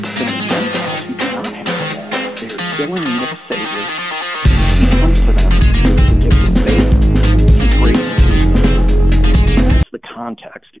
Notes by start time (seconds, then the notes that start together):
Already playing: G#3 F4 G4 D#5
0.03 kick, open hi-hat
0.17 A#3
0.26 C4, closed hi-hat
0.40 G#3
0.50 F3, snare, closed hi-hat
0.63 closed hi-hat
0.73 F3 G#4, snare, closed hi-hat
0.87 D#3
0.97 closed hi-hat
1.19 C4, snare, closed hi-hat
1.44 closed hi-hat
1.66 F3, snare, closed hi-hat
1.80 D#3
1.91 closed hi-hat
2.13 C4, snare, closed hi-hat
2.37 closed hi-hat
2.49 closed hi-hat
2.59 F3
2.73 D#3
3.06 F3
3.19 D#3
3.52 F3
3.66 D#3
3.75 F3
3.89 D#3
3.99 F3
4.12 D#3
4.22 F3
4.35 D#3
4.45 F1 F3 D#4 G#4, kick, closed hi-hat, crash
4.58 D#3
4.69 closed hi-hat
4.83 snare
4.92 C4, snare, closed hi-hat
5.15 closed hi-hat
5.38 closed hi-hat
5.51 F3
5.61 G#3, kick, closed hi-hat
5.75 A#3
5.85 snare, closed hi-hat
5.98 C4, kick
6.08 F1, kick, closed hi-hat
6.21 closed hi-hat
6.31 F3, kick, closed hi-hat
6.46 closed hi-hat
6.55 snare, closed hi-hat
6.68 G#1 A#3, snare
6.78 snare, closed hi-hat
6.92 kick
7.02 closed hi-hat
7.15 snare
7.24 F3, closed hi-hat
7.38 closed hi-hat
7.48 kick, open hi-hat
7.61 A#3
7.71 C4, closed hi-hat
7.85 G#3
7.95 F3, snare, closed hi-hat
8.08 closed hi-hat
8.18 F1 F3, kick, closed hi-hat
8.31 D#3
8.41 closed hi-hat
8.55 snare
8.64 C4, snare, closed hi-hat
8.88 closed hi-hat
9.12 closed hi-hat
9.24 F3
9.34 G#3, kick, closed hi-hat
9.47 A#3
9.57 snare, closed hi-hat
9.70 C4, kick